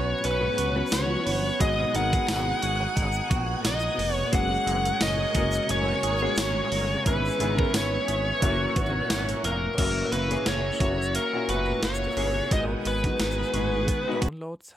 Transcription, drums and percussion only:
0.24 closed hi-hat
0.58 closed hi-hat
0.92 snare, closed hi-hat, tambourine
1.27 open hi-hat
1.60 kick, closed hi-hat
1.95 closed hi-hat
2.13 kick, closed hi-hat
2.28 snare, closed hi-hat, tambourine
2.62 closed hi-hat
2.97 kick, closed hi-hat
3.31 kick, closed hi-hat
3.65 snare, closed hi-hat, tambourine
3.99 open hi-hat
4.33 kick, closed hi-hat
4.67 closed hi-hat
4.85 closed hi-hat
5.01 snare, closed hi-hat, tambourine
5.35 kick, closed hi-hat
5.69 closed hi-hat
6.03 closed hi-hat
6.38 snare, closed hi-hat, tambourine
6.72 open hi-hat
7.06 kick, closed hi-hat
7.40 closed hi-hat
7.59 kick
7.74 snare, closed hi-hat, tambourine
8.08 closed hi-hat
8.42 kick, closed hi-hat
8.76 kick, closed hi-hat
9.10 snare, closed hi-hat, tambourine
9.29 closed hi-hat
9.44 closed hi-hat
9.78 kick, closed hi-hat, crash
10.12 closed hi-hat
10.31 closed hi-hat
10.46 snare, closed hi-hat, tambourine
10.80 kick, closed hi-hat
11.15 closed hi-hat
11.49 closed hi-hat
11.83 snare, closed hi-hat, tambourine
12.17 open hi-hat
12.51 kick, closed hi-hat
12.85 closed hi-hat
13.04 kick, closed hi-hat
13.20 snare, closed hi-hat, tambourine
13.54 closed hi-hat
13.88 kick, closed hi-hat
14.22 kick, closed hi-hat

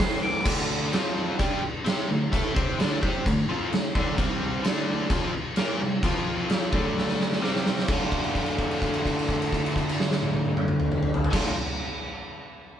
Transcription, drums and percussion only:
0.00 snare
0.46 kick, crash
0.93 snare, crash
1.39 kick, crash
1.86 snare, crash
2.33 kick, crash
2.56 kick
2.80 snare, crash
3.03 kick
3.26 kick, crash
3.73 snare, crash
3.95 kick
4.18 kick, crash
4.64 snare, crash
5.10 kick, crash
5.56 snare, crash
6.03 kick, crash
6.50 snare, crash
6.73 kick
6.98 snare
7.09 snare
7.21 snare
7.32 snare
7.44 snare
7.56 snare
7.66 snare
7.79 snare
7.88 kick, crash
8.12 kick, crash
8.24 crash
8.35 kick, crash
8.46 crash
8.59 kick, crash
8.71 crash
8.82 kick, crash
8.94 crash
9.05 kick, crash
9.19 crash
9.29 kick, crash
9.42 crash
9.52 kick, crash
9.66 crash
9.76 kick, crash
9.89 crash
10.00 snare
10.11 snare
10.23 high tom
10.34 high tom
10.46 high tom
10.57 mid tom
10.68 mid tom
10.80 mid tom
10.92 mid tom
11.03 mid tom
11.14 floor tom
11.24 floor tom
11.33 kick, snare, crash

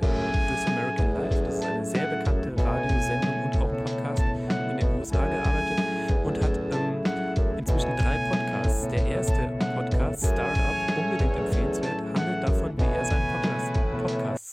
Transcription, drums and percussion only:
0.03 kick, closed hi-hat, crash
0.34 kick, closed hi-hat
0.67 snare, closed hi-hat
0.98 kick, closed hi-hat
1.31 kick, closed hi-hat
1.62 closed hi-hat
1.95 snare, closed hi-hat
2.25 kick, closed hi-hat
2.58 kick, closed hi-hat
2.89 kick, closed hi-hat
3.22 snare, closed hi-hat
3.53 kick, closed hi-hat
3.87 closed hi-hat
4.17 kick, closed hi-hat
4.50 snare, closed hi-hat
4.81 kick, closed hi-hat
5.13 kick, closed hi-hat
5.44 kick, closed hi-hat
5.77 snare, closed hi-hat
6.08 kick, closed hi-hat
6.41 kick, closed hi-hat
6.72 closed hi-hat
7.05 snare, closed hi-hat
7.36 kick, closed hi-hat
7.69 kick, closed hi-hat
8.00 kick, closed hi-hat
8.33 snare, closed hi-hat
8.51 snare
8.64 kick, closed hi-hat
8.97 kick, closed hi-hat
9.28 kick, closed hi-hat
9.61 snare, closed hi-hat
9.91 kick, closed hi-hat
10.24 kick, closed hi-hat
10.55 kick, closed hi-hat
10.88 snare, closed hi-hat
11.19 kick, closed hi-hat
11.52 kick, closed hi-hat
11.83 closed hi-hat
12.16 snare, closed hi-hat
12.47 kick, closed hi-hat
12.79 kick, closed hi-hat
13.10 kick, closed hi-hat
13.43 snare, closed hi-hat
13.74 kick, closed hi-hat
14.08 closed hi-hat

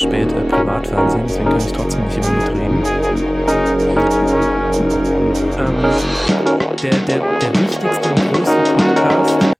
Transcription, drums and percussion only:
1.28 shaker
1.60 shaker
1.78 shaker
1.91 shaker
2.23 shaker
2.40 shaker
2.55 shaker
2.85 shaker
3.03 shaker
3.17 shaker
3.48 shaker
3.66 shaker
3.79 shaker
4.11 shaker
4.27 shaker
4.42 shaker
4.73 shaker
4.90 shaker
5.05 shaker
5.35 shaker
5.52 shaker
5.66 shaker
5.98 shaker
6.15 shaker
6.29 snare, closed hi-hat
6.47 closed hi-hat
6.60 cross-stick
6.78 closed hi-hat
6.92 snare, closed hi-hat
7.10 closed hi-hat
7.41 closed hi-hat
7.55 snare, closed hi-hat
7.72 closed hi-hat
8.03 closed hi-hat
8.17 snare, closed hi-hat
8.34 cross-stick, closed hi-hat
8.65 closed hi-hat
8.79 snare, closed hi-hat
8.96 closed hi-hat
9.10 cross-stick
9.28 closed hi-hat
9.41 snare, closed hi-hat

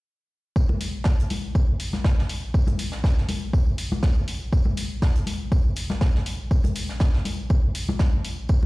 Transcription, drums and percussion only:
0.56 kick, tambourine
0.69 high conga
0.81 open hi-hat, tambourine
1.04 kick, snare, tambourine
1.19 closed hi-hat
1.30 open hi-hat, tambourine, high conga
1.55 kick, tambourine
1.80 open hi-hat, tambourine
1.93 snare, high conga
2.04 kick, snare, tambourine
2.19 snare
2.29 open hi-hat, tambourine
2.54 kick, tambourine
2.67 closed hi-hat, high conga
2.79 open hi-hat, tambourine
2.92 snare
3.04 kick, snare, tambourine
3.18 snare
3.29 open hi-hat, tambourine, high conga
3.53 kick, tambourine
3.78 open hi-hat, tambourine
3.92 high conga
4.03 kick, snare, tambourine
4.28 open hi-hat, tambourine
4.53 kick, tambourine
4.65 high conga
4.77 open hi-hat, tambourine
5.02 kick, snare, tambourine
5.15 closed hi-hat
5.27 open hi-hat, tambourine, high conga
5.52 kick, tambourine
5.76 open hi-hat, tambourine
5.90 snare, high conga
6.01 kick, snare, tambourine
6.15 snare
6.26 open hi-hat, tambourine
6.51 kick, tambourine
6.64 closed hi-hat, high conga
6.75 open hi-hat, tambourine
6.89 snare
7.00 kick, snare, tambourine
7.14 snare
7.25 open hi-hat, tambourine, high conga
7.50 kick, tambourine
7.75 open hi-hat, tambourine
7.89 high conga
7.99 kick, snare, tambourine
8.25 open hi-hat, tambourine
8.49 kick, tambourine

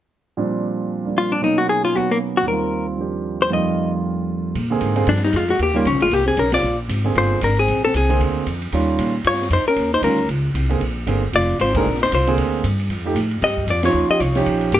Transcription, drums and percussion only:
4.55 ride
4.81 hi-hat pedal, ride
4.96 ride
5.07 ride
5.16 snare
5.24 snare
5.32 hi-hat pedal, ride
5.48 ride
5.59 ride
5.85 hi-hat pedal, ride
6.00 ride
6.11 ride
6.37 hi-hat pedal, ride
6.52 snare, ride
6.89 hi-hat pedal, ride
7.15 ride
7.41 hi-hat pedal, ride
7.57 ride
7.68 ride
7.94 hi-hat pedal, ride
8.10 ride
8.20 ride
8.46 hi-hat pedal, ride
8.62 ride
8.72 ride
8.99 hi-hat pedal, ride
9.24 ride
9.33 snare
9.42 snare
9.50 hi-hat pedal, ride
9.76 ride
10.03 hi-hat pedal, ride
10.18 ride
10.29 ride
10.55 hi-hat pedal, ride
10.70 ride
10.81 ride
11.07 hi-hat pedal, ride
11.33 ride
11.59 hi-hat pedal, ride
11.74 kick, ride
11.94 snare
12.03 snare
12.12 hi-hat pedal, ride
12.27 ride
12.38 ride
12.64 hi-hat pedal, ride
12.79 ride
12.90 ride
13.16 hi-hat pedal, ride
13.31 ride
13.42 snare, ride
13.57 kick
13.68 hi-hat pedal, ride
13.83 snare, ride
14.20 hi-hat pedal, ride
14.35 snare, ride
14.46 ride
14.61 ride
14.72 hi-hat pedal, ride

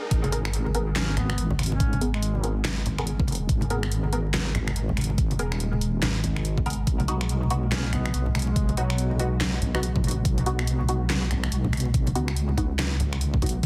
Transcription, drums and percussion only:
0.11 kick, closed hi-hat
0.24 closed hi-hat, high conga
0.32 closed hi-hat
0.45 finger snap
0.53 closed hi-hat
0.66 high conga
0.75 closed hi-hat
0.95 snare, clap, closed hi-hat, high conga
1.17 finger snap, closed hi-hat, muted conga, low conga
1.29 finger snap, high conga
1.38 closed hi-hat
1.50 low conga
1.59 finger snap, closed hi-hat, high conga
1.63 closed hi-hat
1.66 closed hi-hat
1.72 muted conga
1.80 kick, closed hi-hat
1.93 closed hi-hat, high conga
2.01 closed hi-hat
2.14 finger snap
2.22 closed hi-hat
2.35 high conga
2.44 closed hi-hat
2.65 snare, clap, closed hi-hat, high conga
2.86 closed hi-hat, low conga
2.98 finger snap, high conga
3.07 closed hi-hat
3.19 kick, low conga
3.27 closed hi-hat, high conga
3.32 closed hi-hat
3.35 closed hi-hat
3.49 kick, closed hi-hat
3.61 closed hi-hat, high conga
3.70 closed hi-hat
3.83 finger snap
3.92 closed hi-hat
4.04 high conga
4.13 closed hi-hat
4.34 snare, clap, closed hi-hat, high conga
4.55 finger snap, closed hi-hat, muted conga, low conga
4.67 finger snap, high conga
4.76 closed hi-hat
4.89 low conga
4.97 finger snap, closed hi-hat, high conga
5.01 closed hi-hat
5.04 closed hi-hat
5.10 muted conga
5.18 kick, closed hi-hat
5.31 closed hi-hat, high conga
5.39 closed hi-hat
5.52 finger snap
5.60 closed hi-hat
5.73 high conga
5.81 closed hi-hat
6.02 snare, clap, closed hi-hat, high conga
6.23 closed hi-hat, muted conga, low conga
6.36 finger snap, high conga
6.45 closed hi-hat
6.58 kick, low conga
6.66 closed hi-hat, high conga
6.70 closed hi-hat
6.73 closed hi-hat
6.87 kick, closed hi-hat
7.00 closed hi-hat, high conga
7.08 closed hi-hat
7.21 finger snap
7.29 closed hi-hat
7.43 high conga
7.50 closed hi-hat
7.71 snare, clap, closed hi-hat, high conga
7.93 finger snap, closed hi-hat, muted conga, low conga
8.06 finger snap, high conga
8.14 closed hi-hat
8.26 low conga
8.35 finger snap, closed hi-hat, high conga
8.39 closed hi-hat
8.42 closed hi-hat
8.47 muted conga
8.56 kick, closed hi-hat
8.69 closed hi-hat, high conga
8.77 closed hi-hat
8.90 finger snap
8.98 closed hi-hat
9.11 high conga
9.19 closed hi-hat
9.40 snare, clap, closed hi-hat, high conga
9.62 closed hi-hat, low conga
9.75 finger snap, high conga
9.83 closed hi-hat
9.96 kick, low conga
10.04 closed hi-hat, high conga
10.08 closed hi-hat
10.11 closed hi-hat
10.25 kick, closed hi-hat
10.38 closed hi-hat, high conga
10.46 closed hi-hat
10.59 finger snap
10.67 closed hi-hat
10.81 high conga
10.89 closed hi-hat
11.09 snare, clap, closed hi-hat, high conga
11.31 finger snap, closed hi-hat, muted conga, low conga
11.44 finger snap, high conga
11.52 closed hi-hat
11.64 low conga
11.73 finger snap, closed hi-hat, high conga
11.77 closed hi-hat
11.80 closed hi-hat
11.85 muted conga
11.94 kick, closed hi-hat
12.07 closed hi-hat, muted conga, high conga
12.15 closed hi-hat
12.28 finger snap
12.37 closed hi-hat
12.49 muted conga, high conga
12.58 kick, closed hi-hat
12.79 snare, clap, closed hi-hat, high conga
12.99 closed hi-hat, muted conga, low conga
13.13 finger snap, high conga
13.21 closed hi-hat
13.34 kick, low conga
13.42 kick, closed hi-hat, high conga
13.46 closed hi-hat
13.49 closed hi-hat

